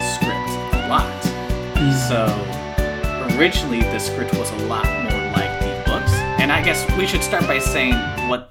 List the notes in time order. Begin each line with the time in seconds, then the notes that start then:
Already playing: B1 B2 B3 D4 F#4 D5 A5 B5
0.08 shaker
0.21 B1 B3 D4 F#4 D5 B5, snare, ride, shaker
0.34 shaker
0.46 B1 B3 D4 F#4 D5, ride, shaker
0.60 shaker
0.72 F#2 B2 F#3 B3 D4 F#4 D5 F#5, kick, ride, shaker
0.98 F#2 B3 D4 F#4 D5, kick, ride, shaker
1.23 B1 B3 D4 F#4 D5, snare, ride, shaker
1.49 B1 B3 D4 F#4 D5, kick, ride, shaker
1.63 shaker
1.75 D2 D3 A3 D4 F#4 D5 F#5 A5, kick, crash, shaker
2.00 D2 A3 D4 F#4 D5, ride, shaker
2.26 D2 A3 D4 F#4 D5, snare, ride, shaker
2.52 D2 A3 D4 F#4 D5, ride, shaker
2.77 D2 D3 F#3 A3 D4 F#4 D5, kick, ride, shaker
3.03 D2 D4 F#4 D5 E5, kick, ride, shaker
3.29 D2 A3 D4 F#4 D5 F#5, snare, ride, shaker
3.43 shaker
3.54 D2 D4 F#4 D5, kick, ride, shaker
3.69 shaker
3.81 G1 G2 G3 D4 G4 B4 G5 B5, kick, ride, shaker
4.06 G1 B3 D4 G4 B4, ride, shaker
4.32 G1 G3 D4 G4 B4, snare, ride, shaker
4.57 G1 B3 D4 G4 B4, ride, shaker
4.83 D2 G3 D4 G4 B4 E5, kick, ride, shaker
5.08 D2 G4 B4 F#5, kick, ride, shaker
5.13 D4
5.34 G1 G3 B3 D4 G4 B4 F#5, snare, ride, shaker
5.49 shaker
5.61 B1 D4 G4 B4, kick, ride, shaker
5.75 shaker
5.85 C2 C3 C4 D4 G4 C5 G5 C6, kick, ride, shaker
6.12 C2 C4 D4 G4 C5 A5, ride
6.37 C2 C4 D4 G4 C5, snare, ride, shaker
6.63 C2 C4 D4 G4 C5 F#5, ride, shaker
6.88 C2 G3 C4 D4 G4 C5 G5, kick, ride, shaker
7.13 C2 D4 G4 C5 G5, kick, ride, shaker
7.39 C2 C4 D4 G4 E5, snare, ride, shaker
7.43 C5
7.66 C2 D4 G4 C5, kick, ride, shaker
7.78 shaker
7.91 D2 D3 A3 D4 F#4 D5 F#5 A5, kick, ride, shaker
8.16 D2 A3 D4 F#4 D5 A5, ride, shaker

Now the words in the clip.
script a lot. Mm. So originally the script was a lot more like the books, and I guess we should start by saying what